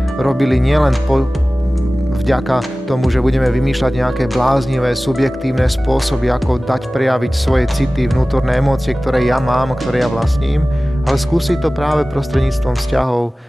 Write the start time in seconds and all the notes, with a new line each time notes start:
Already playing: F#3 G#3 D4 E4 G#4 D5 E5
0.08 D5, closed hi-hat
0.51 B1
0.71 D5
0.92 B4, clap, closed hi-hat
1.34 B1 G#4, kick, closed hi-hat
1.77 F#3 G#3 D4, closed hi-hat
2.62 clap, closed hi-hat
3.04 A1 G3 A3 B3 C#4 E4 G4 B4, kick, closed hi-hat
3.46 B4, closed hi-hat
4.09 C#5
4.31 clap, closed hi-hat
4.73 D5, closed hi-hat
5.15 E5, closed hi-hat
5.58 A1, kick
5.78 F#5
5.99 D5, clap, closed hi-hat
6.42 A2 A4 E5 F#5, kick, closed hi-hat
6.63 B4
6.84 C#5, closed hi-hat
7.27 C#2
7.47 A1 E5, kick
7.68 C#3 E3 F#3 D5, clap, closed hi-hat
8.10 A1 C#5, kick, closed hi-hat
8.53 closed hi-hat
8.95 B4
9.09 D5
9.16 C#5, cross-stick
9.38 closed hi-hat
9.79 E3 F#3 C#4 C#5, snare, closed hi-hat
10.02 snare
10.22 B1 C#3 D3 A3 B3 F#4 D5, kick, closed hi-hat
11.07 clap, closed hi-hat
11.49 E5, closed hi-hat
11.91 F#5, closed hi-hat
12.33 A1 D5, kick
12.76 clap, closed hi-hat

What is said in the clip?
robili nielen po, vďaka tomu, že budeme vymýšľať nejaké bláznivé, subjektívne spôsoby, ako dať prejaviť svoje city, vnútorné emócie, ktoré ja mám, ktoré ja vlastním, ale skúsiť to práve prostredníctvom vzťahov,